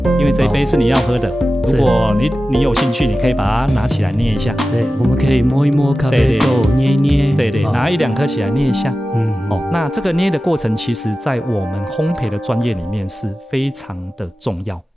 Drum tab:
CC |----------------|----------------|x---------------|----------------|
HH |x---x-x-x-x-x-x-|x-x-x-x-x---x-o-|x---x-x-x-x-x-x-|x-x-x-x-x---xxx-|
CP |--------x-------|--------x-------|--------x-------|--------x-------|
SD |--------o-------|--------o-------|--------o-------|--------o-------|
BD |----------------|----------------|----------------|------o---o---o-|

CC |----------------|----------------|----------------|----------------|
HH |----------------|----------------|----------------|----------------|
CP |----------------|----------------|----------------|----------------|
SD |----------------|----------------|----------------|----------------|
BD |----------------|----------------|----------------|----------------|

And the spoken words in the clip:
因为这一杯是你要喝的。哦、如果你你有兴趣，你可以把它拿起来捏一下。对，我们可以摸一摸咖啡豆，捏一捏。对对，拿一两颗起来捏一下。嗯，哦，那这个捏的过程，其实在我们烘焙的专业里面是非常的重要。